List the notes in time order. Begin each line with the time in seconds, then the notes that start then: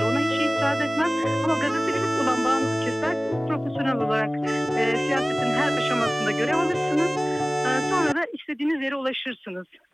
Already playing: A2 C#4 E4 E5
0.31 C#4
0.56 A2
0.99 E4
1.03 C5
1.23 A2 C#4 C5
1.48 C5
1.66 E4
1.71 A4
1.93 A2 E4
2.36 E4
2.61 A2
3.05 C#4
3.31 B2
3.75 C#3
4.00 D3 D4
4.42 F#4
4.46 A4
4.68 D3 F#4 A4
4.93 C5
5.11 F#4
5.16 E5
5.37 D3
5.79 D4
6.05 D3 D5
6.48 F#4
6.52 C5
6.73 D3 D4 C5
6.96 C5
7.15 F#4 A4
7.40 D3 F#4
7.83 F#4
8.09 D3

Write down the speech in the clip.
Ona hiç itiraz etmem ama gazetecilikle olan bağınızı kesersiniz profesyonel olarak e, siyasetin her aşamasında görev alırsınız. E, sonra da istediğiniz yere ulaşırsınız.